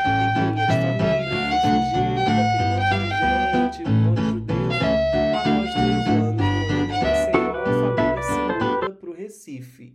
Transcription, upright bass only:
X:1
M:4/4
L:1/8
Q:"Swing" 1/4=189
K:G
V:1 name="Upright bass" clef=bass
A,,,2 A,,,2 B,,,2 ^C,,2 | D,,2 C,,2 B,,,2 A,,,2 | G,,,4 D,,4 | A,,,2 A,,,2 B,,,2 ^C,,2 |
D,,4 B,,,2 A,,,2 | G,,,4 D,,4 | B,,,2 C,,2 D,,2 E,,2 |]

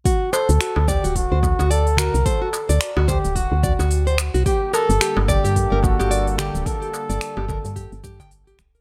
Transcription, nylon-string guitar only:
X:1
M:4/4
L:1/16
Q:"Swing 16ths" 1/4=109
K:Dphr
V:1 name="Nylon-string guitar"
^F2 c z F z d F z c z F d z F z | c ^F z d2 F c z F2 d F2 c z F | G2 B z G z d G z B z G d z G z | B G z d2 G B z G z G g z G z B |]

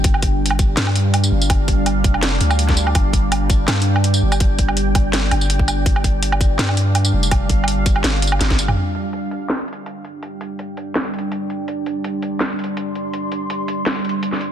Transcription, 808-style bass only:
X:1
M:4/4
L:1/8
Q:"Swing 16ths" 1/4=165
K:Cm
V:1 name="808-style bass" clef=bass
G,,,4 G,,3 G,,,- | G,,,3 F,,,2 D,,3 | G,,,4 G,,3 G,,,- | G,,,4- G,,, G,,,3 |
G,,,4 G,,3 F,,,- | F,,, G,,,3 G,,,2 G,,,2 | z8 | z8 |
z8 | z8 |]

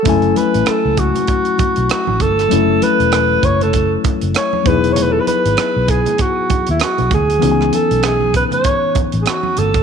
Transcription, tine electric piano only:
X:1
M:4/4
L:1/8
Q:"Swing 16ths" 1/4=98
K:F#dor
V:1 name="Tine electric piano"
[F,A,CEg]8 | [F,A,CEA]6- [F,A,CEA] [F,B,DEG]- | [F,B,DEG]6- [F,B,DEG] z | [E,B,CDFg]8 |]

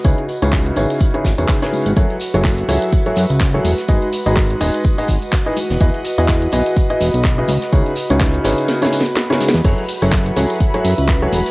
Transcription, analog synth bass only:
X:1
M:4/4
L:1/16
Q:"Swing 16ths" 1/4=125
K:F#dor
V:1 name="Analog synth bass" clef=bass
C,, z2 C,,3 G,,, z3 G,,, E,, z3 G,,, | F,,, z2 F,,,3 C,, z3 F,, C,,3 E,,, z | G,,, z2 G,,,3 D,,, z3 G,,, z4 E,,, | E,, z2 E,,3 B,,, z3 E,,, B,,,3 C,, z |
C,, z2 C,,3 G,,, z8 E,, | F,,, z2 F,,,3 C,, z3 F,, C,,3 E,,, z |]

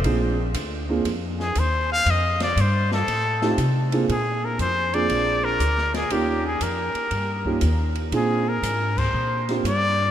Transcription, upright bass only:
X:1
M:4/4
L:1/8
Q:"Swing" 1/4=119
K:Bbmix
V:1 name="Upright bass" clef=bass
B,,,2 D,,2 F,,2 E,,2 | F,,2 G,,2 =A,,2 C,2 | B,,2 F,,2 B,,,2 D,,2 | E,,2 F,, z G,,2 E,,2 |
B,,2 A,,2 B,,2 G,,2 |]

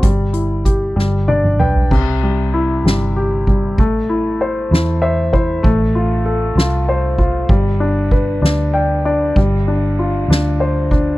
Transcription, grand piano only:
X:1
M:6/8
L:1/8
Q:3/8=64
K:C
V:1 name="Grand piano"
G, E G G, [Dd] [Bg] | C, G, E G, G G, | A, E c E [ce] [Ec] | A, F A F c F |
G, D B D [dg] [Dd] | G, D F D c D |]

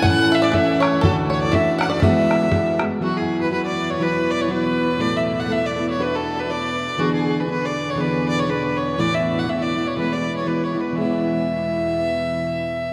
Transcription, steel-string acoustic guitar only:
X:1
M:2/4
L:1/8
Q:"Swing" 1/4=120
K:Emix
V:1 name="Steel-string acoustic guitar"
[A,,E,A,CE]2 [E,A,CE]2 | [D,,A,,E,A,DF]2 [E,A,DF]2 | [E,G,B,F]2 [E,G,B,F] [G,B,F] | [E,F,B,EF]2 [F,B,EF]2 |
[E,F,B,EF]2 [F,B,EF]2 | [A,,A,B,EA]2 [A,B,EA] [B,EA] | [B,DFB]2 [B,DFB]2 | [D,E,B,DG]2 [D,B,DG]2 |
[D,E,B,DG]2 [D,B,DG]2 | [A,,E,A,B,E]2 [E,A,B,E] [A,B,E] | [E,G,B,E]2 [E,G,B,E] [G,B,E] | [E,G,B,E]4- |
[E,G,B,E]4 |]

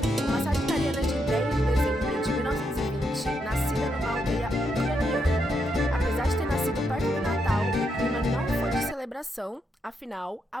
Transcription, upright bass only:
X:1
M:4/4
L:1/8
Q:"Swing" 1/4=241
K:Dm
V:1 name="Upright bass" clef=bass
A,,2 G,,2 F,, z E,,2 | D,,2 A,,,2 C,,2 D,,2 | F,,2 D,,2 E,,2 ^C,,2 | D,,2 E,,2 C,,2 D,,2 |
G,,,2 A,,,2 B,,,2 C,,2 | D,,2 E,,2 F,,2 C,,2 | D,,2 E,,2 F,,2 A,,2 | G,,2 F,,2 G,,2 E,,2 |
D,,2 C,,2 B,,,2 G,,,2 |]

